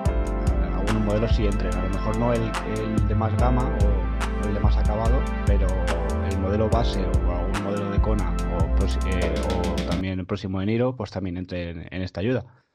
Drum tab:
HH |x-----x-----x-----------x-----x-----------x-----x-----x-----x-----x-----x-----x-----x-----------|x-----x-----x-----------x-----x-----------x-----x-----x-----x-----x-----x-----x-----x-----------|x-----x-----x-----------x-----x-----------x-----x-----x-----x--x--x--x--x-----x-----x-----------|
CP |------------------------x-----------------------------------------------x-----------------------|------------------------x-----------------------------------------------x-----------------------|------------------------x-----------------------------------------------------------------------|
SD |------------------------------------------------------------------------------------------------|------------------------------------------------------------------------------------------------|------------------------------------------------------------------------o---o---o---o---o---o---|
BD |o-----------o-----------------------o-----------------------------------------------o-----------|o-----------o-----------------------o-----o-----o-----------o-----------------------------------|o-----------o-----------------------o-----------------o-----------------------------------------|